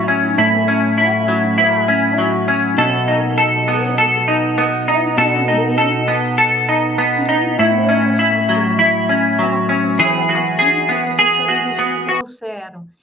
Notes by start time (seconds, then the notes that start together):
Already playing: A2 F#3 E4 A4
0.08 C#4
0.38 A2 E4
0.68 C#4
0.98 E4
1.28 F#3
1.58 E4
1.88 C#4
2.18 F#3
2.48 C#4
2.78 B2 A4
3.08 D#4
3.38 A4
3.68 B3
3.98 A4
4.28 D#4
4.58 B3
4.88 D#4
5.18 B2 A4
5.48 D#4
5.78 A4
6.08 B3
6.38 A4
6.69 D#4
6.98 B3
7.29 D#4
7.59 A2 E4
7.89 C#4
8.19 E4
8.49 F#3
8.79 E4
9.09 C#4
9.39 F#3
9.69 C#4
9.99 E3 G#4
10.29 F#4
10.59 G#4
10.89 B3
11.19 G#4
11.48 F#4
11.79 B3
12.09 F#4